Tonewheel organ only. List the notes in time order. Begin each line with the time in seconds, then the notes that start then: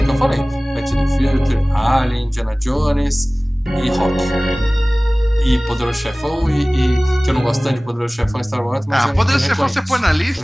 0.00 C#3 G#3 C4 C#4
0.28 C4
0.33 C#4
1.23 C#3 G#3 C4
3.66 F3 F#3 C#4
3.95 A4
3.99 A#4
5.82 G#4
6.15 D#4
6.45 F#4
7.34 C#3 G#3 C4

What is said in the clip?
o que eu falei. Back to the Future, Alien, Indiana Jones e Rock. E Poderoso Chefão, e, e- que eu não gosto tanto de Poderoso Chefão e Star Wars, mas Ah, eu- Poderoso eu Chefão você põe na lista?